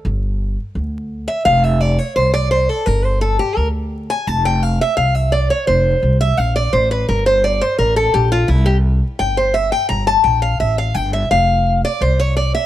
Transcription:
<<
  \new Staff \with { instrumentName = "Steel-string acoustic guitar" } { \time 4/4 \key g \dorian \tempo 4 = 170 r2. r8 e''8 | f''8 e''8 d''8 cis''8 c''8 d''8 c''8 a'8 | bes'8 c''8 a'8 g'8 bes'8 r4 aes''8 | a''8 g''8 f''8 e''8 f''8 e''8 d''8 cis''8 |
c''4. e''8 f''8 d''8 c''8 b'8 | bes'8 c''8 d''8 c''8 bes'8 a'8 g'8 f'8 | e'8 g'8 r4 g''8 c''8 e''8 g''8 | bes''8 a''8 g''8 f''8 e''8 f''8 g''8 e''8 |
f''4. d''8 c''8 cis''8 d''8 e''8 | }
  \new Staff \with { instrumentName = "Upright bass" } { \clef bass \time 4/4 \key g \dorian g,,2 d,2 | f,,2 c,2 | g,,2 d,2 | f,,2 c,2 |
f,,4 c,4 bes,,4 a,,4 | g,,2 a,,4 bes,,4 | c,2 g,,2 | g,,4 bes,,4 a,,4 g,,4 |
f,,2 c,2 | }
>>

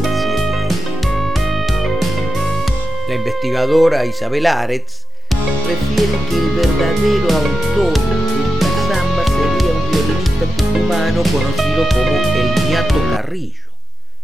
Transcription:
<<
  \new Staff \with { instrumentName = "Alto saxophone" } { \time 4/4 \key aes \mixolydian \tempo 4 = 91 ees''4 r8 des''8 ees''8. c''8. des''8 | c''2. r4 | r4. aes'8 aes'4 bes'4 | a'4 des''8 des''2 r8 |
r4. ees''2 des''8 | }
  \new Staff \with { instrumentName = "Clean electric guitar" } { \time 4/4 \key aes \mixolydian <ees' ges' c''>8 r16 <ees' ges' c''>16 r16 <ees' ges' c''>16 <ees' ges' c''>16 r16 <ees' ges' c''>16 r8 <ees' ges' c''>16 r16 <ees' ges' c''>16 <ees' ges' c''>16 r16 | r1 | r16 <f' aes' des''>16 <f' aes' des''>16 r8 <f' aes' des''>16 r8. <f' aes' des''>16 r8. <f' aes' des''>16 <f' aes' des''>16 r16 | r16 <a des' aes'>16 <a des' aes'>16 r8 <a des' aes'>16 r8. <a des' aes'>16 r8. <a des' aes'>16 <a des' aes'>16 r16 |
r16 <ees' aes' c''>16 <ees' aes' c''>16 r8 <ees' aes' c''>16 r8. <ees' aes' c''>16 r8. <ees' aes' c''>16 <des' ges' bes'>16 r16 | }
  \new Staff \with { instrumentName = "Synth keys" } { \time 4/4 \key aes \mixolydian <c' ees' ges' aes'>4 r4. <c' ees' ges' bes'>4 r8 | r1 | <aes des' f' aes'>4. r8 <aes des' f' bes'>4. r8 | <a des' ges' aes''>4. r8 <a des' ges' aes'>4. r8 |
<aes c' ees' aes'>4. r8 <aes c' ees' f'>4. <bes des' ees' ges'>8 | }
  \new Staff \with { instrumentName = "Distorted electric guitar" } { \time 4/4 \key aes \mixolydian r1 | r1 | <des aes des'>8 <aes des'>4. <aes des'>2 | <ges des' ges'>8 <des' ges'>4. <ges des' ges'>2 |
<aes ees' aes'>8 <ees' aes'>4. <aes ees' aes'>4. <ees bes ees'>8 | }
  \new Staff \with { instrumentName = "Fretless electric bass" } { \clef bass \time 4/4 \key aes \mixolydian aes,,8 aes,,8. r16 aes,,8 aes,,8 aes,,8 aes,,8 aes,,8 | r1 | des,8 r16 des,16 des,8 c,8 des,8 des,8 c,8 f,,8 | ges,,8 r16 ges,,16 ges,,8 f,,8 ges,,8 ges,,8 f,,8 ges,,8 |
aes,,8 r16 aes,,16 aes,,8 ges,,8 aes,,8 aes,,8 aes,,8 ees,8 | }
  \new DrumStaff \with { instrumentName = "Drums" } \drummode { \time 4/4 hh8 hh8 <hh sn>8 <hh bd>8 <hh bd>8 <hh bd>8 <hh sn>8 hho8 | <cymc bd>4 r4 r4 r4 | <cymc bd>8 hh8 <hh sn tamb>8 hh8 <hh bd>8 hh8 <hh sn tamb>8 hh8 | <hh bd>8 hh8 <hh sn tamb>8 hh8 <hh bd>8 <hh bd>8 <hh sn tamb>8 <hh bd>8 |
<hh bd>8 hh8 <hh sn tamb>8 hh8 <hh bd>8 hh8 <hh sn tamb>8 <hh bd>8 | }
>>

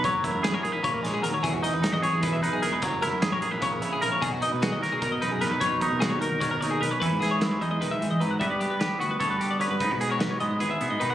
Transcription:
<<
  \new Staff \with { instrumentName = "Clean electric guitar" } { \time 7/8 \key b \major \tempo 4 = 151 cis''8 ais'8 gis'16 cis''16 ais'8 cis''16 ais'16 cis''16 gis'16 ais'16 cis''16 | gis'16 fis'16 dis''16 b'16 gis'16 dis''16 cis''16 gis'16 b'16 e''16 b'16 gis'16 ais'16 b'16 | cis''8 ais'8 gis'16 cis''16 ais'8 cis''16 ais'16 cis''16 gis'16 ais'16 cis''16 | gis'16 fis'16 dis''16 b'16 gis'16 dis''16 cis''16 gis'16 ais'16 dis''16 b'16 gis'16 ais'16 b'16 |
cis''8 ais'8 gis'16 cis''16 ais'8 cis''16 ais'16 cis''16 gis'16 ais'16 cis''16 | b'8 gis'16 cis''16 b'16 cis''16 dis''16 dis''16 b'16 e''8 dis''16 b'16 fis''16 | e''16 d''16 g'16 b'16 g'8 fis'16 b'16 cis''16 b'16 g'16 d''16 cis''16 b'16 | b'8 gis'16 cis''16 b'16 cis''16 dis''16 dis''16 b'16 e''8 dis''16 b'16 fis''16 | }
  \new Staff \with { instrumentName = "Clean electric guitar" } { \time 7/8 \key b \major << { r8 e'8 gis'16 ais'16 gis'16 b'4.~ b'16 | r8 dis'8 dis'16 fis'16 gis'4 dis'8 gis'8 | r8 e'8 gis'16 ais'16 gis'16 b'8. e'8 ais'8 | r8 dis'8 fis'8 ais'4 dis'8 b'8 |
r8 dis'8 fis'8 ais'4 dis'8 b'8 | e'8 gis'8 e'8 dis'2 | <b fis' b'>8 b'8 b'8 fis'8 a'8 fis'8 b'8 | dis'16 fis'16 gis'16 ais'16 fis'8 b8 gis'8 b8 dis'16 fis'16 | } \\ { fis2 ais8 gis8 fis8 | e2 b,4. | fis2 cis4. | b,2 b,4. |
b,2 b,4. | e4. gis8 dis8 e8 fis8 | g4. b4. d8 | gis,4. gis4. dis8 | } >> }
  \new Staff \with { instrumentName = "Fingered electric bass" } { \clef bass \time 7/8 \key b \major fis,,8. fis,8 ais,,8 ais,,8 r16 ais,,8 dis,16 r16 | e,,8 r16 e,8 gis,,16 r16 e,8. b,,8 e,,8 | fis,,8. fis,8 ais,,8 ais,,8 r16 ais,,8 ais,,16 r16 | b,,8 r16 b,8 dis,16 r16 b,8. fis,8 b,,8 |
b,,8. b,8 dis,8 dis,8 r16 dis,8 b,,16 r16 | e,16 gis,4~ gis,16 e,8 b,,16 r16 gis,16 e16 gis,8 | g,16 g,8 r8. d,8 d,16 g,4 g,16 | gis,16 b,4~ b,16 gis,8 dis,16 r16 b,16 gis,16 b,8 | }
  \new DrumStaff \with { instrumentName = "Drums" } \drummode { \time 7/8 <hh bd>8 <hh bd>8 <hh sn>8 hh8 <hh bd>8 <hh sn>8 hh8 | <hh bd>8 hh8 <hh sn>8 hh8 <hh bd sn>8 hh8 hh8 | <hh bd>8 <hh bd sn>8 <hh sn>8 hh8 <hh bd sn>8 hh8 hh8 | <hh bd>8 hh8 <hh sn>8 <hh sn>8 <hh bd>8 hh8 <hh sn>8 |
<hh bd>8 <hh bd>8 <hh sn>8 hh8 <hh bd sn>8 hh8 hh8 | <hh bd>8 <hh sn>8 <hh sn>8 hh8 hh8 hh8 hh8 | <hh bd>8 hh8 <hh sn>8 hh8 <hh bd>8 hh8 hh8 | <hh bd>8 hh8 <hh sn>8 hh8 hh8 hh8 hh8 | }
>>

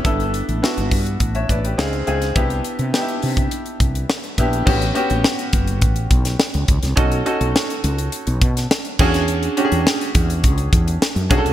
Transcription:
<<
  \new Staff \with { instrumentName = "Grand piano" } { \time 4/4 \key a \mixolydian \tempo 4 = 104 << { r2 r16 <cis'' e''>16 <b' d''>16 <g' b'>8 r8. | r1 | r1 | r1 |
r1 | } \\ { <b d' e' a'>8. r16 <b d' e' fis'>4. r8 <bis dis' eis' gis'>8 <bis dis' eis' gis'>8 | <b d' e' g'>8. r16 <b d' dis' e' g'>4. r4 <b d' e' g'>8 | <b cis' fis' g'>8 <b cis' fis' g'>4. r2 | <cis' dis' fis' a'>8 <cis' dis' fis' a'>4. r4. <cis' d' fis' gis'>8~ |
<cis' d' fis' gis'>8 <cis' d' fis' g' gis'>4. r4. <cis' d' fis' gis' a'>8 | } >> }
  \new Staff \with { instrumentName = "Fretless electric bass" } { \clef bass \time 4/4 \key a \mixolydian g,,8. a,,16 r16 g,,16 g,8 a,,8 a,,8 cis,8 cis,8 | c,8 r16 c16 r8 c8 r8 c,8 r8 ais,,8 | a,,8 r16 a,,16 r8 fis,,8 a,,8 b,,8 r16 cis,16 cis,16 c,16 | b,,8 r16 b,,16 r8 cis,8 r16 b,,16 b,8 r8 e,8~ |
e,8 r16 e,16 r8 e,8 cis,8 e,8 r16 fis,16 b,,16 c,16 | }
  \new DrumStaff \with { instrumentName = "Drums" } \drummode { \time 4/4 <hh bd>16 hh16 hh16 hh16 sn16 hh16 <hho bd>16 hh16 <hh bd>16 hh16 <hh bd>16 hh16 sn16 hh16 hh16 <hh sn>16 | <hh bd>16 hh16 hh16 hh16 sn16 hh16 hho16 <hh bd>16 hh16 hh16 <hh bd>16 hh16 sn16 hh16 <hh bd>16 hh16 | <cymc bd>16 hh16 hh16 hh16 sn16 hh16 <hh bd>16 hh16 <hh bd>16 hh16 <hh bd>16 <hh sn>16 sn16 hh16 <hh bd>16 <hh sn>16 | <hh bd>16 hh16 hh16 hh16 sn16 hh16 hh16 hh16 hh16 hh16 <hh bd>16 <hh sn>16 sn16 hh16 <cymc bd>16 <hh sn>16 |
hh16 hh16 hh16 hh16 sn16 hh16 <hh bd>16 hh16 <hh bd>16 hh16 <hh bd>16 hh16 sn16 hh16 <hh bd>16 hh16 | }
>>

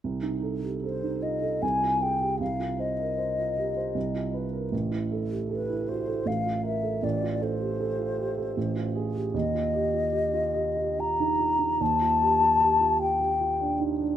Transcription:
<<
  \new Staff \with { instrumentName = "Flute" } { \time 3/4 \key c \minor \tempo 4 = 77 r4 c''8 ees''8 aes''8 g''8 | f''8 ees''2 r8 | r4 b'8 c''8 f''8 e''8 | d''8 c''2 r8 |
ees''2 bes''4 | a''4. g''4 r8 | }
  \new Staff \with { instrumentName = "Grand piano" } { \time 3/4 \key c \minor c,16 ees'16 a'16 g'16 a'16 ees'16 f'16 a'16 c,16 f'16 aes'16 g'16 | c,16 f'16 c''16 bes'16 c''16 f'16 g'16 c''16 c,16 f'16 b'16 bes'16 | a,,16 e'16 a'16 g'16 a'16 e'16 fis'16 a'16 a,,16 f'16 bes'16 a'16 | a,,16 f'16 a'16 g'16 a'16 f'16 g'16 a'16 a,,16 f'16 gis'16 g'16 |
ees,16 f'16 g'16 f'16 g'16 f'16 g'16 g'16 f'16 ees'16 f'16 ees'16 | ees,16 f'16 g'16 f'16 g'16 f'16 g'16 g'16 f'16 d'16 ees'16 d'16 | }
>>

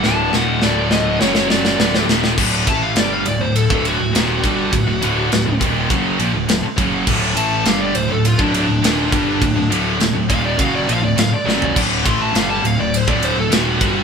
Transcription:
<<
  \new Staff \with { instrumentName = "Lead electric guitar" } { \time 4/4 \tempo 4 = 102 a''8 fis''8 d''8 ees''8 cis''8 d''4 r8 | r8 a''16 f''16 d''16 f''16 d''16 c''16 a'8 fis'4.~ | fis'4. r2 r8 | r8 a''8 f''16 d''16 c''16 a'16 f'16 d'16 d'4.~ |
d'8 r4 f''16 d''16 f''16 d''16 f''16 d''16 f''16 d''16 d''8 | r8 c'''16 a''16 f''16 a''16 f''16 d''16 c''16 d''16 c''16 a'16 fis'4 | }
  \new Staff \with { instrumentName = "Distorted electric guitar" } { \clef bass \time 4/4 <d, a, d>8 <ees, bes, ees>8 <d, a, d>4 <fis, cis fis>4 <d, a, d>8 <ees, bes, ees>8 | <d, a, d>8 <a, e a>8 <g, d g>8 <d, a,>16 <d, a,>8 <d, a, d>8 <d, a,>16 <ees, bes, ees>8 <g, d g>8 | <d, a,>16 <d, a,>16 <d, a, d>8 <d, a,>16 <d, a,>16 <ees, bes, ees>8 <fis, cis fis>8 <bes, f>16 <d, a,>16 <d, a,>16 r16 <fis, cis fis>8 | <d, a, d>8 <a, e a>8 <g, d g>8 <d, a,>16 <d, a,>8 <d, a, d>8 <d, a,>16 <ees, bes, ees>8 <g, d g>8 |
<d, a,>16 <d, a,>16 <d, a, d>8 <d, a,>16 <d, a,>16 <ees, bes, ees>8 <fis, cis fis>8 <bes, f>16 <d, a,>16 <d, a,>16 r16 <fis, cis fis>8 | <d, a, d>8 <a, e a>8 <g, d g>8 <d, a,>16 <d, a,>8 <d, a, d>8 <d, a,>16 <ees, bes, ees>8 <g, d g>8 | }
  \new Staff \with { instrumentName = "Distorted electric guitar" } { \clef bass \time 4/4 <d, a, d>8 <ees, bes, ees>8 <d, a, d>4 <fis, cis fis>4 <d, a, d>8 <ees, bes, ees>8 | <d, a, d>8 <a, e a>8 <g, d g>8 <d, a,>16 <d, a,>8 <d, a, d>8 <d, a,>16 <ees, bes, ees>8 <g, d g>8 | <d, a,>16 <d, a,>16 <d, a, d>8 <d, a,>16 <d, a,>16 <ees, bes, ees>8 <fis, cis fis>8 <bes, f>16 <d, a,>16 <d, a,>16 r16 <fis, cis fis>8 | <d, a, d>8 <a, e a>8 <g, d g>8 <d, a,>16 <d, a,>8 <d, a, d>8 <d, a,>16 <ees, bes, ees>8 <g, d g>8 |
<d, a,>16 <d, a,>16 <d, a, d>8 <d, a,>16 <d, a,>16 <ees, bes, ees>8 <fis, cis fis>8 <bes, f>16 <d, a,>16 <d, a,>16 r16 <fis, cis fis>8 | <d, a, d>8 <a, e a>8 <g, d g>8 <d, a,>16 <d, a,>8 <d, a, d>8 <d, a,>16 <ees, bes, ees>8 <g, d g>8 | }
  \new Staff \with { instrumentName = "Distorted electric guitar" } { \clef bass \time 4/4 <d, a, d>8 <ees, bes, ees>8 <d, a, d>4 <fis, cis fis>4 <d, a, d>8 <ees, bes, ees>8 | <d, a, d>8 <a, e a>8 <g, d g>8 <d, a,>16 <d, a,>8 <d, a, d>8 <d, a,>16 <ees, bes, ees>8 <g, d g>8 | <d, a,>16 <d, a,>16 <d, a, d>8 <d, a,>16 <d, a,>16 <ees, bes, ees>8 <fis, cis fis>8 <bes, f>16 <d, a,>16 <d, a,>16 r16 <fis, cis fis>8 | <d, a, d>8 <a, e a>8 <g, d g>8 <d, a,>16 <d, a,>8 <d, a, d>8 <d, a,>16 <ees, bes, ees>8 <g, d g>8 |
<d, a,>16 <d, a,>16 <d, a, d>8 <d, a,>16 <d, a,>16 <ees, bes, ees>8 <fis, cis fis>8 <bes, f>16 <d, a,>16 <d, a,>16 r16 <fis, cis fis>8 | <d, a, d>8 <a, e a>8 <g, d g>8 <d, a,>16 <d, a,>8 <d, a, d>8 <d, a,>16 <ees, bes, ees>8 <g, d g>8 | }
  \new Staff \with { instrumentName = "Picked electric bass" } { \clef bass \time 4/4 d,,8 ees,,8 d,,4 fis,,4 d,,8 ees,,8 | d,,8 a,,8 g,,8 d,,16 d,,8 d,,8 d,,16 ees,,8 g,,8 | d,,16 d,,16 d,,8 d,,16 d,,16 ees,,8 fis,,8 bes,,16 d,,16 d,,16 r16 fis,,8 | d,,8 a,,8 g,,8 d,,16 d,,8 d,,8 d,,16 ees,,8 g,,8 |
d,,16 d,,16 d,,8 d,,16 d,,16 ees,,8 fis,,8 bes,,16 d,,16 d,,16 r16 fis,,8 | d,,8 a,,8 g,,8 d,,16 d,,8 d,,8 d,,16 ees,,8 g,,8 | }
  \new DrumStaff \with { instrumentName = "Drums" } \drummode { \time 4/4 sn8 sn8 sn8 sn8 sn16 sn16 sn16 sn16 sn16 sn16 sn16 sn16 | <cymc bd>8 <bd cymr>8 <cymr sn>8 cymr8 cymr16 bd16 cymr8 <cymr sn>8 <bd cymr>8 | <bd cymr>8 cymr8 <cymr sn>8 <bd cymr>8 <bd cymr>8 cymr8 <cymr sn>8 <bd cymr>8 | <cymc bd>8 cymr8 <cymr sn>8 cymr8 cymr16 bd16 cymr8 <cymr sn>8 <bd cymr>8 |
<bd cymr>8 cymr8 <cymr sn>8 <bd cymr>8 <bd cymr>8 cymr8 <cymr sn>8 sn16 tomfh16 | <cymc bd cymr>8 <bd cymr>8 <cymr sn>8 cymr8 cymr16 bd16 cymr8 <cymr sn>8 <bd cymr>8 | }
>>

